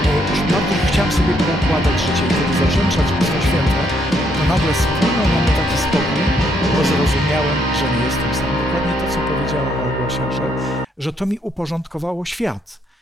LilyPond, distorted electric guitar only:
\new Staff \with { instrumentName = "Distorted electric guitar" } { \clef bass \time 4/4 \key c \minor \tempo 4 = 133 <g, d>4 <g, e>8 <g, d>8 <g, d>4 <g, e>8 <g, d>8 | <f, c>4 <f, d>8 <f, c>8 <f, c>4 <f, d>8 <f, c>8 | <c g>4 <c a>8 <c g>8 <c g>4 <c a>8 <c g>8 | <c g>4 <c a>8 <c g>8 <c g>4 <c a>8 <c g c' ees'>8~ |
<c g c' ees'>1~ | <c g c' ees'>1 | }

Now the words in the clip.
bardzo chciałem sobie poukładać życie i kiedy zacząłem czytać Pismo Święte, to nagle spłynął na mnie taki spokój, bo zrozumiałem, że nie jestem sam. Dokładnie to, co powiedziała Małgosia, że, że to mi uporządkowało świat.